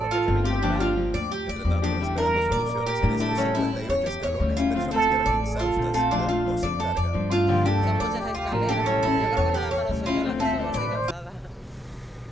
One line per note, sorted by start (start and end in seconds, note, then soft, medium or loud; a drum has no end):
0.00 0.25 A1 medium
0.00 0.43 A4 medium
0.00 0.10 D5 medium
0.11 0.45 F4 medium
0.27 1.08 G1 medium
0.27 0.44 D3 soft
0.27 0.45 A3 soft
0.27 0.44 C4 soft
0.27 0.43 F4 soft
0.44 0.62 A3 medium
0.44 0.62 C4 medium
0.44 0.61 F4 medium
0.44 0.62 G4 medium
0.44 0.95 G4 medium
0.61 0.79 D3 medium
0.61 0.79 F3 medium
0.61 0.79 A#3 medium
0.61 0.79 D4 medium
0.61 0.78 D4 medium
0.61 0.78 G4 medium
0.79 0.95 F3 medium
0.79 0.95 A#3 medium
0.79 0.96 D4 medium
0.79 1.13 F4 medium
0.79 0.96 G4 medium
0.96 1.30 F3 soft
0.96 1.30 A#3 medium
0.96 1.31 D4 medium
0.96 1.31 G4 medium
1.13 1.46 D2 medium
1.13 1.31 D5 medium
1.31 1.48 G4 medium
1.31 muted nylon-string guitar stroke medium
1.48 1.64 D2 medium
1.48 1.82 D5 medium
1.65 2.45 E2 medium
1.65 1.82 F3 soft
1.65 1.82 A#3 soft
1.65 1.82 D4 soft
1.65 1.81 G4 soft
1.82 1.99 F3 medium
1.82 1.99 A#3 medium
1.82 1.99 D4 medium
1.82 1.99 G4 medium
1.82 2.17 G4 medium
1.99 2.16 D3 medium
1.99 2.17 G3 medium
1.99 2.17 D4 medium
1.99 2.16 E4 medium
1.99 2.18 G4 medium
2.17 2.33 G3 medium
2.17 2.33 D4 medium
2.17 2.33 E4 medium
2.17 2.51 A#4 medium
2.17 2.66 A#4 loud
2.33 2.67 D3 soft
2.33 2.68 G3 medium
2.33 2.68 D4 medium
2.33 2.68 E4 medium
2.51 2.99 A#2 medium
2.51 2.85 D5 medium
2.68 3.23 A#4 medium
2.68 muted nylon-string guitar stroke medium
2.87 3.19 G4 medium
3.02 3.83 A2 medium
3.02 3.19 D3 soft
3.02 3.19 G3 soft
3.02 3.19 D4 soft
3.02 3.19 E4 medium
3.20 3.37 G3 medium
3.20 3.37 D4 medium
3.20 3.37 E4 medium
3.20 3.37 G4 medium
3.20 3.72 A4 medium
3.37 3.54 E3 medium
3.37 3.54 G3 medium
3.37 3.54 C#4 medium
3.37 3.53 E4 medium
3.54 3.71 G3 medium
3.54 3.71 C#4 medium
3.54 3.71 E4 medium
3.54 3.88 E4 medium
3.71 4.04 E3 soft
3.71 4.05 G3 soft
3.71 4.05 C#4 soft
3.71 4.05 E4 medium
3.89 4.21 E2 medium
3.89 4.06 C#5 medium
4.05 4.23 G4 medium
4.05 muted nylon-string guitar stroke medium
4.23 4.39 E2 medium
4.23 4.56 C#5 medium
4.40 5.20 D2 medium
4.40 4.57 E3 soft
4.40 4.57 G3 soft
4.40 4.57 C#4 soft
4.40 4.57 E4 medium
4.57 4.74 G3 medium
4.57 4.75 C#4 medium
4.57 4.74 E4 medium
4.57 4.90 F4 medium
4.74 4.91 D3 medium
4.74 4.91 A3 medium
4.74 4.92 C4 medium
4.74 4.90 F4 medium
4.74 4.84 F4 medium
4.91 5.08 A3 soft
4.91 5.09 C4 medium
4.91 5.08 F4 medium
4.91 5.25 A4 medium
4.91 5.41 A4 loud
5.08 5.42 D3 soft
5.08 5.42 A3 soft
5.08 5.43 C4 medium
5.08 5.43 F4 medium
5.26 5.74 A1 medium
5.26 5.59 D5 medium
5.43 6.00 A4 medium
5.43 muted nylon-string guitar stroke medium
5.59 5.93 F4 medium
5.76 6.57 A#1 medium
5.76 5.94 D3 soft
5.76 5.94 A3 soft
5.76 5.94 C4 soft
5.76 5.93 F4 soft
5.94 6.10 A3 medium
5.94 6.11 C4 medium
5.94 6.11 F4 medium
5.94 6.11 A4 medium
5.99 6.48 F4 medium
6.11 6.28 F3 medium
6.11 6.28 A3 medium
6.11 6.28 D4 medium
6.11 6.27 F4 medium
6.28 6.45 A3 medium
6.28 6.45 D4 medium
6.28 6.45 F4 medium
6.28 6.62 F4 medium
6.45 6.78 F3 soft
6.45 6.78 A3 soft
6.45 6.78 D4 medium
6.45 6.78 F4 medium
6.63 6.95 F2 medium
6.63 6.80 D5 medium
6.79 6.97 A4 medium
6.79 muted nylon-string guitar stroke medium
6.97 7.13 F2 medium
6.97 7.31 D5 medium
7.13 7.95 G2 medium
7.13 7.30 F3 medium
7.13 7.31 A3 soft
7.13 7.30 D4 soft
7.13 7.29 F4 medium
7.30 7.48 A3 medium
7.30 7.48 D4 medium
7.30 7.48 F4 medium
7.30 7.65 F4 medium
7.48 7.65 D3 medium
7.48 7.65 F3 medium
7.48 7.65 A#3 medium
7.48 7.65 D4 medium
7.48 7.69 F4 medium
7.48 7.64 G4 medium
7.65 7.80 F3 soft
7.65 7.81 A#3 medium
7.65 7.82 D4 medium
7.65 7.82 G4 medium
7.65 7.99 G4 medium
7.65 8.18 A4 loud
7.82 8.16 F3 medium
7.82 8.16 A#3 medium
7.82 8.16 D4 medium
7.82 8.16 G4 medium
8.00 8.48 D2 medium
8.00 8.34 D5 medium
8.17 8.34 G4 medium
8.17 muted nylon-string guitar stroke medium
8.35 8.68 F4 medium
8.35 8.54 G4 medium
8.51 9.32 A1 medium
8.51 8.68 F3 soft
8.51 8.69 A#3 soft
8.51 8.69 D4 soft
8.51 8.68 G4 medium
8.51 8.71 A#4 loud
8.69 8.86 F3 medium
8.69 8.86 A#3 medium
8.69 8.86 D4 medium
8.69 8.86 G4 medium
8.69 10.07 A4 loud
8.86 9.03 E3 medium
8.86 9.03 G3 medium
8.86 9.03 C#4 medium
8.86 9.03 E4 medium
9.03 9.20 G3 medium
9.03 9.21 C#4 medium
9.03 9.36 E4 medium
9.03 9.21 E4 medium
9.21 9.54 E3 soft
9.21 9.54 G3 medium
9.21 9.55 C#4 soft
9.21 9.55 E4 medium
9.37 9.85 E2 medium
9.37 9.54 C#5 medium
9.54 9.71 G4 medium
9.54 muted nylon-string guitar stroke medium
9.71 10.05 C#5 medium
9.89 10.69 D2 medium
9.89 10.06 E3 soft
9.89 10.06 G3 soft
9.89 10.07 C#4 soft
9.89 10.06 E4 soft
10.06 10.24 G3 medium
10.06 10.24 C#4 medium
10.06 10.23 E4 medium
10.06 10.23 F4 medium
10.24 10.40 D3 medium
10.24 10.41 A3 medium
10.24 10.41 C4 medium
10.24 10.40 F4 medium
10.40 10.57 A3 medium
10.40 10.58 C4 medium
10.40 10.57 F4 medium
10.40 10.74 A4 medium
10.40 10.63 E5 medium
10.58 10.90 D3 soft
10.58 10.90 A3 soft
10.58 10.91 C4 medium
10.58 10.91 F4 medium
10.58 10.78 D5 medium
10.74 11.11 A1 medium
10.74 10.97 B4 medium
10.74 11.08 D5 medium
10.91 muted nylon-string guitar stroke medium
10.95 11.11 C5 medium